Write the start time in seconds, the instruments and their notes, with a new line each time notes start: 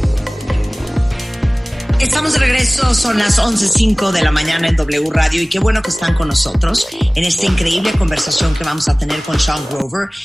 0.03 wobble bass G1, kick
0.17 wobble bass F1, closed hi-hat
0.27 cross-stick, open hi-hat
0.41 closed hi-hat
0.50 wobble bass G1, kick, cross-stick
0.64 wobble bass F1, closed hi-hat
0.73 open hi-hat
0.87 closed hi-hat
0.96 kick
1.10 closed hi-hat
1.20 open hi-hat
1.34 closed hi-hat
1.43 kick
1.57 closed hi-hat
1.66 open hi-hat
1.80 closed hi-hat
1.89 kick
2.03 closed hi-hat
2.13 wobble bass G1, cross-stick, open hi-hat
2.27 closed hi-hat
2.36 wobble bass G1, kick, cross-stick
2.50 closed hi-hat
2.59 kick, open hi-hat
2.73 wobble bass F1, closed hi-hat
2.82 kick
2.96 wobble bass G1, closed hi-hat
3.05 wobble bass G1, open hi-hat
3.20 closed hi-hat
3.29 kick
3.43 closed hi-hat
3.52 wobble bass G1, open hi-hat
3.66 closed hi-hat
3.75 wobble bass G1, kick
3.89 wobble bass F1, closed hi-hat
3.99 cross-stick, open hi-hat
4.13 closed hi-hat
4.22 wobble bass G1, kick, cross-stick
4.36 wobble bass F1, closed hi-hat
4.45 open hi-hat
4.59 closed hi-hat
4.68 kick
4.83 closed hi-hat
4.92 open hi-hat
5.06 closed hi-hat
5.15 kick
5.29 closed hi-hat
5.38 open hi-hat
5.52 closed hi-hat
5.61 kick
5.76 closed hi-hat
5.85 wobble bass G1, cross-stick, open hi-hat
5.99 closed hi-hat
6.08 wobble bass G1, kick, cross-stick
6.22 closed hi-hat
6.31 kick, open hi-hat
6.45 closed hi-hat
6.54 kick
6.68 wobble bass A#1, closed hi-hat
6.78 open hi-hat
6.92 wobble bass A1, closed hi-hat
7.01 kick
7.15 closed hi-hat
7.24 open hi-hat
7.38 wobble bass G2, closed hi-hat
7.47 wobble bass G1, kick, snare
7.61 wobble bass F1, closed hi-hat
7.71 open hi-hat
7.85 snare, closed hi-hat
7.94 wobble bass G1, kick
8.08 wobble bass F1, closed hi-hat
8.17 snare, open hi-hat
8.31 closed hi-hat
8.40 kick, snare
8.55 closed hi-hat
8.64 open hi-hat
8.78 closed hi-hat
8.87 kick
9.01 closed hi-hat
9.10 snare, open hi-hat
9.24 closed hi-hat
9.33 kick, snare
9.48 closed hi-hat
9.57 wobble bass G1, open hi-hat
9.71 closed hi-hat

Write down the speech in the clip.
Estamos de regreso, son las 11.05 de la mañana en W Radio y qué bueno que están con nosotros en esta increíble conversación que vamos a tener con Sean Grover.